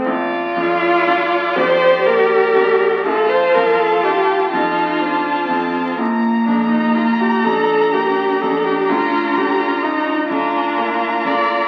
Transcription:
<<
  \new Staff \with { instrumentName = "Violin" } { \time 6/8 \key bes \major \tempo 4. = 41 d''2. | a''4. a''4. | bes''2. | bes''4. bes''4. | }
  \new Staff \with { instrumentName = "Viola" } { \time 6/8 \key bes \major r8 f'4 c''8 bes'4 | a'16 c''16 bes'16 a'16 g'8 f'4. | r8 d'16 ees'16 f'16 g'16 a'8 g'8 a'16 g'16 | f'8 g'16 f'16 ees'8 d'4 d''8 | }
  \new Staff \with { instrumentName = "Cello" } { \time 6/8 \key bes \major f'4. g'4. | f'4. ees'8 d'8 c'8 | bes4. d'4.~ | d'4. f'4. | }
  \new Staff \with { instrumentName = "Grand piano" } { \clef bass \time 6/8 \key bes \major bes,,8 f,8 d'8 f,8 bes8 f,8 | bes,,8 f,8 ees'8 f,8 c'8 f,8 | bes,,8 f,8 f'8 f,8 bes8 f,8 | d,8 d8 f'8 d8 bes8 d8 | }
>>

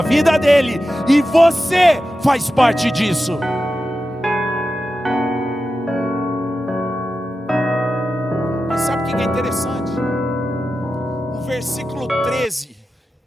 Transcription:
\new Staff \with { instrumentName = "Church bells" } { \time 3/4 \key b \major \tempo 4 = 72 << { dis''4 cis''4 r4 | dis''4 fis''4 gis''4 | fis''4 cis''4. r8 | dis''4. e''8 cis''4 |
b'2 r8 <cis'' cis'''>8 | } \\ { fis4 ais'4 <ais' cis''>4 | b4 fis'4 <fis' b'>4 | ais4 fis'4 <fis' cis''>4 | <b fis' b'>4 <e e' cis''>4 <fis e' ais'>4 |
b4 dis'4 <dis' fis'>4 | } >> }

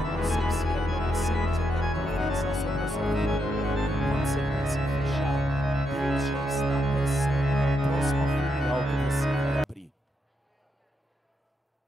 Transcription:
<<
  \new Staff \with { instrumentName = "Pipe organ" } { \time 4/4 \key cis \minor \tempo 4 = 125 << { e''16 b'16 gis''16 b''16 e''16 gis''16 fis''16 gis''16 e''16 b'16 gis''16 b''16 e''16 gis''16 fis''16 gis''16 | cis''16 a'16 fis''16 a''16 cis''16 fis''16 e''16 fis''16 cis''16 gis'16 e''16 gis''16 bis'16 a'16 fis''16 a''16 | cis''16 gis'16 e''16 gis''16 cis''16 e''16 dis''16 e''16 cis''16 gis'16 e''16 gis''16 cis''16 e''16 dis''16 e''16 | cis''16 gis'16 e''16 gis''16 cis''16 e''16 dis''16 e''16 cis''16 gis'16 e''16 gis''16 cis''16 e''16 dis''16 e''16 |
dis''16 a'16 fis''16 a''16 dis''16 fis''16 e''16 fis''16 dis''16 a'16 fis''16 a''16 dis''16 fis''16 e''16 fis''16 | } \\ { e,16 gis16 a16 gis16 r4 b,16 gis16 a16 gis16 r4 | fis,16 cis'16 dis'16 cis'16 r4 gis,16 cis'16 dis'16 cis'16 gis,16 bis16 cis'16 bis16 | cis16 cis'16 dis'16 cis'16 r4 gis16 cis'16 dis'16 cis'16 r4 | \tuplet 3/2 { cis8 cis'8 r8 cis'8 gis8 cis'8 gis8 cis'8 r8 cis'8 gis8 cis'8 } |
\tuplet 3/2 { cis8 dis'8 r8 dis'8 cis'8 dis'8 cis8 cis'8 r8 dis'8 cis'8 dis'8 } | } >> }
  \new Staff \with { instrumentName = "Pipe organ" } { \clef bass \time 4/4 \key cis \minor e,,1 | fis,,2 gis,,4 gis,,4 | cis,1 | cis,1 |
cis,2 cis,2 | }
>>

